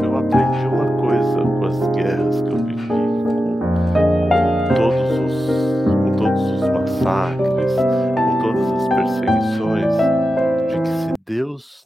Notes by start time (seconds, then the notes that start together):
Already playing: G2 C3 A#3 C4 D#4 G5 C6
0.32 C3 G#5
0.71 G#3 D#4 F4
1.08 G#3 D#4 F4
1.44 C3
1.80 G#3 D#4 F4
2.17 G#3 D#4 F4
2.53 A#2
2.90 A#3 D4 G#4
3.25 A#3 D4 G#4
3.61 F2
3.95 D3 A#3 G#4 D#5
4.31 A#3 D4 G#4 F5
4.70 C3 C5
5.09 C4 D#4 A#4
5.48 C4 D#4 A#4
5.86 G2
6.25 C4 D#4 A#4 G5
6.62 C4 D#4 A#4 D#5
7.01 C3
7.39 G3 D5
7.58 C5
7.78 B3 E5
8.16 E4 A5
8.54 G3
8.91 B3 G5
9.27 A2 G5
9.64 E3
9.82 D5
9.99 C4 E5
10.37 E4 C5
10.74 E3
11.11 C4